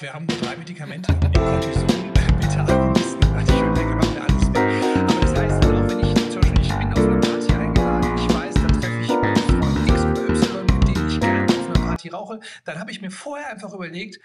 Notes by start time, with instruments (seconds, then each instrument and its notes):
0.29 snare
0.42 snare
1.09 floor tom
1.22 floor tom
1.34 slap bass F1, grand piano C4 E4 G4 A4, kick, crash
1.62 closed hi-hat
1.75 slap bass F1
1.89 snare, closed hi-hat
2.16 slap bass E1, kick, closed hi-hat
2.29 kick
2.42 slap bass G1, closed hi-hat
2.68 slap bass C2, grand piano C4 E4 G4 C5, closed hi-hat
2.95 snare, closed hi-hat
3.22 slap bass G#1, kick, closed hi-hat
3.48 slap bass A1, grand piano C4 D#4 G4 B4, kick, closed hi-hat
3.75 slap bass A1, closed hi-hat
4.02 snare, closed hi-hat
4.29 slap bass C2, kick, closed hi-hat
4.42 kick
4.55 slap bass G#2, grand piano C4 D#4 F#4 A#4, closed hi-hat
4.81 grand piano C4 D#4 F#4 A#4, closed hi-hat
4.95 slap bass F#2
5.09 snare, closed hi-hat
5.22 slap bass D#2, grand piano D#4 C5, kick
5.36 slap bass F1, grand piano G#4 F5, closed hi-hat
5.49 slap bass F#1, grand piano F#4 D#5
5.62 slap bass G1, grand piano A#3 D4 F4 A4, kick, closed hi-hat
5.89 closed hi-hat
6.02 slap bass G1
6.16 snare, closed hi-hat
6.43 slap bass F1, kick, closed hi-hat
6.56 kick
6.69 slap bass G1, closed hi-hat
6.95 slap bass C2, grand piano A#3 D4 F4 A4, closed hi-hat
7.22 snare, closed hi-hat
7.49 slap bass A1, kick, closed hi-hat
7.75 slap bass A#1, grand piano B3 D4 F4 G#4, kick, closed hi-hat
8.02 slap bass A#1, closed hi-hat
8.16 snare
8.29 snare, closed hi-hat
8.56 slap bass D2, kick, closed hi-hat
8.69 kick
8.82 slap bass A#2, closed hi-hat
9.08 grand piano B3 D4 F4 A#4, closed hi-hat
9.23 slap bass G#2
9.35 snare, closed hi-hat
9.49 slap bass F2, kick
9.62 slap bass C#2, open hi-hat
9.75 slap bass D2
9.88 slap bass D#2, grand piano A#3 C4 F4 G4, kick, closed hi-hat
10.16 closed hi-hat
10.29 slap bass D#2
10.42 snare, closed hi-hat
10.68 slap bass C2, kick, closed hi-hat
10.82 kick
10.95 slap bass D#2, closed hi-hat
11.21 slap bass G2, grand piano A#3 C4 F4 A#4, closed hi-hat
11.48 snare, closed hi-hat
11.75 slap bass A#1, kick, closed hi-hat